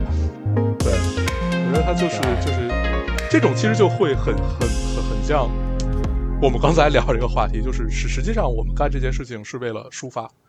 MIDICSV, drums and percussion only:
0, 0, Header, 1, 2, 480
1, 0, Start_track
1, 0, Key_signature, -4, "minor"
1, 0, Tempo, 476190
1, 809, Time_signature, 4, 2, 24, 8
1, 10511, End_track
2, 0, Start_track
2, 0, Title_t, "Drums"
2, 809, Note_on_c, 9, 42, 59
2, 809, Note_on_c, 9, 49, 83
2, 810, Note_on_c, 9, 36, 119
2, 910, Note_off_c, 9, 42, 0
2, 910, Note_off_c, 9, 49, 0
2, 911, Note_off_c, 9, 36, 0
2, 1049, Note_on_c, 9, 42, 61
2, 1150, Note_off_c, 9, 42, 0
2, 1287, Note_on_c, 9, 42, 57
2, 1288, Note_on_c, 9, 26, 106
2, 1288, Note_on_c, 9, 36, 106
2, 1388, Note_off_c, 9, 26, 0
2, 1388, Note_off_c, 9, 42, 0
2, 1389, Note_off_c, 9, 36, 0
2, 1532, Note_on_c, 9, 42, 48
2, 1633, Note_off_c, 9, 42, 0
2, 1768, Note_on_c, 9, 42, 75
2, 1769, Note_on_c, 9, 36, 121
2, 1869, Note_off_c, 9, 42, 0
2, 1870, Note_off_c, 9, 36, 0
2, 2007, Note_on_c, 9, 42, 48
2, 2108, Note_off_c, 9, 42, 0
2, 2247, Note_on_c, 9, 42, 60
2, 2249, Note_on_c, 9, 26, 110
2, 2251, Note_on_c, 9, 36, 97
2, 2348, Note_off_c, 9, 42, 0
2, 2350, Note_off_c, 9, 26, 0
2, 2352, Note_off_c, 9, 36, 0
2, 2488, Note_on_c, 9, 42, 55
2, 2589, Note_off_c, 9, 42, 0
2, 3210, Note_on_c, 9, 26, 102
2, 3311, Note_off_c, 9, 26, 0
2, 3691, Note_on_c, 9, 48, 53
2, 3792, Note_off_c, 9, 48, 0
2, 3820, Note_on_c, 9, 48, 52
2, 3921, Note_off_c, 9, 48, 0
2, 4060, Note_on_c, 9, 47, 59
2, 4161, Note_off_c, 9, 47, 0
2, 4172, Note_on_c, 9, 45, 79
2, 4273, Note_off_c, 9, 45, 0
2, 4411, Note_on_c, 9, 43, 92
2, 4512, Note_off_c, 9, 43, 0
2, 4538, Note_on_c, 9, 43, 77
2, 4639, Note_off_c, 9, 43, 0
2, 4650, Note_on_c, 9, 49, 79
2, 4651, Note_on_c, 9, 36, 96
2, 4751, Note_off_c, 9, 49, 0
2, 4752, Note_off_c, 9, 36, 0
2, 5848, Note_on_c, 9, 47, 56
2, 5949, Note_off_c, 9, 47, 0
2, 5977, Note_on_c, 9, 43, 68
2, 6078, Note_off_c, 9, 43, 0
2, 6090, Note_on_c, 9, 36, 87
2, 6190, Note_off_c, 9, 36, 0
2, 10511, End_track
0, 0, End_of_file